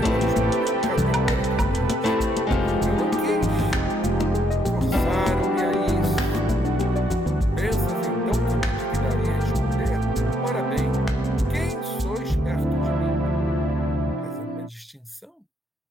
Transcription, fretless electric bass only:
X:1
M:4/4
L:1/16
Q:1/4=98
K:Dm
V:1 name="Fretless electric bass" clef=bass
A,,,2 A,,, z3 C,,4 G,,, E,,, z4 | F,,,2 F,,, z3 _A,,,2 F,,, z F,,,4 B,,,2 | E,,,2 E,,, z3 G,,,4 =B,,,4 z D,, | G,,,2 G,,, z3 B,,,2 G,,, z G,,,4 C,,2 |
A,,,2 A,,, z3 C,,4 G,,, E,,, z4 | D,,12 z4 |]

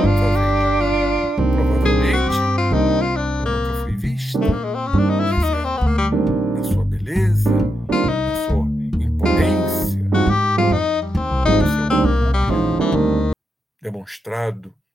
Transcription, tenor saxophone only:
X:1
M:3/4
L:1/16
Q:"Swing" 1/4=135
K:Cm
V:1 name="Tenor saxophone"
F2 G4 F6 | z4 A2 ^F2 G2 =F2 | E2 F2 D2 B,4 z2 | z3 =A, B, _A, C _D =D E =E F |
E D C =B, _B, G, z6 | z8 z2 F2 | E4 z6 F2 | E4 z2 ^F2 G2 =F2 |
E2 G,2 C2 E2 D2 C2 | B,2 G,2 F,2 =E,2 _E,4 |]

